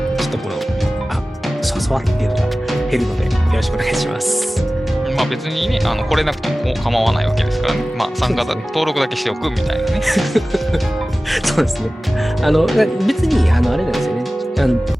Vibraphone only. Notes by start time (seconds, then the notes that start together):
Already playing: C5
0.20 A#4
0.50 C5
1.44 D5
2.07 D#5
2.38 B4
3.63 B4
4.56 C5
5.19 A#4
5.51 C5
6.44 D5
7.07 D#5
7.37 B4
9.57 C5
10.20 A#4
10.50 C5
11.44 D5
12.07 D#5
12.38 B4
13.63 B4
14.56 C5